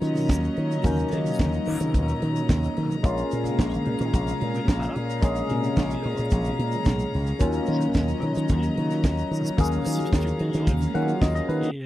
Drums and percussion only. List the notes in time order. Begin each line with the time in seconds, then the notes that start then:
0.01 closed hi-hat
0.15 snare, closed hi-hat, shaker
0.29 kick, snare, shaker
0.42 closed hi-hat, shaker
0.57 closed hi-hat
0.71 closed hi-hat, shaker
0.84 kick, closed hi-hat, shaker
0.97 closed hi-hat, shaker
1.11 closed hi-hat, shaker
1.26 closed hi-hat, shaker
1.39 kick, snare, shaker
1.53 closed hi-hat, shaker
1.65 closed hi-hat
1.80 closed hi-hat, shaker
1.94 kick, closed hi-hat, shaker
2.08 closed hi-hat, shaker
2.22 closed hi-hat
2.35 closed hi-hat, shaker
2.49 kick, snare, shaker
2.63 closed hi-hat, shaker
2.77 closed hi-hat
2.90 closed hi-hat, shaker
3.04 kick, closed hi-hat, shaker
3.17 closed hi-hat, shaker
3.31 closed hi-hat, shaker
3.45 closed hi-hat, shaker
3.59 kick, snare, shaker
3.74 closed hi-hat, shaker
3.85 closed hi-hat
4.00 closed hi-hat, shaker
4.14 kick, closed hi-hat, shaker
4.27 closed hi-hat, shaker
4.41 closed hi-hat
4.54 closed hi-hat, shaker
4.68 kick, snare, shaker
4.82 closed hi-hat, shaker
4.96 closed hi-hat
5.09 closed hi-hat, shaker
5.22 kick, closed hi-hat, shaker
5.35 closed hi-hat, shaker
5.49 closed hi-hat, shaker
5.63 closed hi-hat, shaker
5.76 kick, snare, shaker
5.90 closed hi-hat, shaker
6.03 open hi-hat
6.17 closed hi-hat, shaker
6.31 kick, closed hi-hat, shaker
6.44 closed hi-hat, shaker
6.59 closed hi-hat
6.72 closed hi-hat, shaker
6.85 kick, snare, shaker
6.99 closed hi-hat, shaker
7.14 open hi-hat
7.26 closed hi-hat, shaker
7.40 kick, closed hi-hat, shaker
7.53 closed hi-hat, shaker
7.66 closed hi-hat, shaker
7.81 closed hi-hat, shaker
7.94 kick, snare, shaker
8.08 closed hi-hat, shaker
8.21 closed hi-hat
8.35 closed hi-hat, shaker
8.48 kick, closed hi-hat, shaker
8.63 closed hi-hat, shaker
8.77 closed hi-hat
8.90 snare, closed hi-hat, shaker
9.04 kick, snare, shaker
9.17 closed hi-hat, shaker
9.31 closed hi-hat
9.45 closed hi-hat, shaker
9.58 kick, closed hi-hat, shaker
9.71 closed hi-hat, shaker
9.86 closed hi-hat, shaker
10.00 closed hi-hat, shaker
10.13 kick, snare, shaker
10.27 closed hi-hat, shaker
10.39 closed hi-hat
10.53 closed hi-hat, shaker
10.67 kick, closed hi-hat, shaker
10.80 closed hi-hat, shaker
10.95 closed hi-hat
11.08 closed hi-hat, shaker
11.22 kick, snare, shaker
11.35 closed hi-hat, shaker
11.49 closed hi-hat
11.63 closed hi-hat, shaker